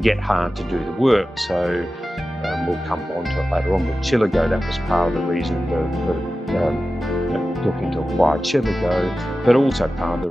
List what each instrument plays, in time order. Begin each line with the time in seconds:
Already playing: clean electric guitar D5
0.02 upright bass G1, steel-string acoustic guitar G2
0.30 tonewheel organ F4 G4 A#4
0.56 steel-string acoustic guitar F3 A#3 D4 G4, tonewheel organ F4 G4 A#4, pedal steel guitar D5 F5
0.82 pedal steel guitar G5
1.11 upright bass D2, steel-string acoustic guitar D3
1.37 clean electric guitar A#5
1.50 clean electric guitar G5
1.64 steel-string acoustic guitar F3 A#3 D4 G4, tonewheel organ F4 G4 A#4
2.03 clean electric guitar F5
2.17 upright bass D#2, steel-string acoustic guitar D#3, pedal steel guitar D5 G5, clean electric guitar G5
2.38 pedal steel guitar D#5
2.44 tonewheel organ D#4 G4 A#4, clean electric guitar G5
2.71 steel-string acoustic guitar G3 A#3 D#4 G4, tonewheel organ D#4 G4 A#4
2.99 steel-string acoustic guitar D#4 G4
3.25 upright bass C2, steel-string acoustic guitar C3, clean electric guitar C5, pedal steel guitar E5 G5
3.78 steel-string acoustic guitar E3 A#3 C4 E4, tonewheel organ E4 A#4 C5
4.04 steel-string acoustic guitar C4 E4
4.32 upright bass F1, steel-string acoustic guitar F2, clean electric guitar A3 F4
4.61 clean electric guitar G3 E4
4.85 steel-string acoustic guitar F3 A3 C4 F4, clean electric guitar F3 D4, tonewheel organ C4 F4 A4 C5
5.13 clean electric guitar E3 C4, steel-string acoustic guitar C4 F4
5.40 upright bass C2, steel-string acoustic guitar C3, clean electric guitar F3 B3
5.67 clean electric guitar E3 C4
5.93 steel-string acoustic guitar F3 A3 C4 F4, tonewheel organ C4 F4 A4 C5
6.47 upright bass F1, steel-string acoustic guitar F2, clean electric guitar A3 F4
7.00 steel-string acoustic guitar F3 A3 C4 F4, clean electric guitar F3 D4, tonewheel organ C4 F4 A4 C5
7.28 clean electric guitar E3 C4, steel-string acoustic guitar C4 F4
7.55 upright bass C2, steel-string acoustic guitar C3, clean electric guitar F3 B3
7.83 clean electric guitar E3 C4
8.08 steel-string acoustic guitar F3 A3 C4 F4, tonewheel organ C4 F4 A4 C5
8.36 steel-string acoustic guitar C4 F4
8.63 upright bass A1, steel-string acoustic guitar A2, clean electric guitar A3 E4
8.91 clean electric guitar G3 E4
9.16 steel-string acoustic guitar E3 A3 C4 E4, clean electric guitar A3 D4, tonewheel organ C4 E4 A4 C5
9.43 clean electric guitar E3 C4, steel-string acoustic guitar C4 E4
9.70 upright bass E1, steel-string acoustic guitar E2, clean electric guitar E3 B3
9.98 clean electric guitar E3 C4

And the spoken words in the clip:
get hard to do the work. So um, we'll come on to it later on with Chillagoe. That was part of the reason for, for um, looking to acquire Chillagoe, but also part of the